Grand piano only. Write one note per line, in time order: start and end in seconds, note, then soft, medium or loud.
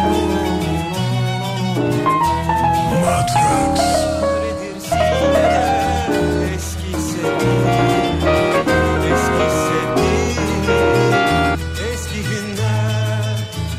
0.00 0.72 F3 soft
0.00 0.72 G#3 soft
0.00 0.86 G#5 medium
0.04 0.72 D#4 medium
1.76 2.09 A#2 medium
1.76 2.09 G#3 soft
1.76 2.09 D4 medium
2.06 2.19 C6 loud
2.21 2.48 A#5 medium
2.49 2.62 A5 medium
2.64 2.91 G#5 medium
2.92 3.05 C5 medium
3.07 3.35 F5 medium
3.36 3.49 G#5 loud
3.48 5.17 D#3 medium
3.48 5.17 G3 medium
3.48 5.17 C#4 medium
3.48 3.78 G5 medium
3.79 3.92 F5 medium
3.94 4.21 D#5 medium
4.23 4.62 C#5 medium
4.92 5.06 F5 medium
5.00 5.10 D#5 medium
5.12 5.20 C5 medium
5.21 5.89 D#3 medium
5.21 5.89 G3 soft
5.21 5.90 C#4 medium
5.21 5.36 C#5 medium
5.35 5.49 D#5 medium
5.44 5.54 F5 medium
5.56 5.63 F#5 medium
5.67 6.48 G5 medium
6.07 6.40 A#2 soft
6.07 6.40 G#3 soft
6.07 6.41 D4 medium
6.94 7.31 D#2 medium
7.36 7.67 G3 medium
7.36 7.67 C#4 soft
7.36 7.67 D#4 soft
7.36 7.67 F4 medium
7.78 8.16 A#1 medium
7.78 8.16 A#2 medium
8.21 8.52 G3 soft
8.21 8.52 C#4 soft
8.21 8.53 D#4 soft
8.21 8.53 F4 medium
8.66 9.03 G#2 medium
9.09 9.39 G#3 soft
9.09 9.39 A#3 soft
9.09 9.40 C4 soft
9.09 9.40 F#4 medium
9.52 9.89 D#2 medium
9.95 10.25 G#3 soft
9.95 10.25 A#3 soft
9.95 10.25 C4 soft
9.95 10.26 F#4 medium
10.37 10.75 D#2 medium
10.37 10.75 G3 medium
10.81 11.11 G3 medium
10.81 11.11 C#4 soft
10.81 11.11 D#4 soft
10.81 11.12 F4 medium
11.24 11.55 A#1 medium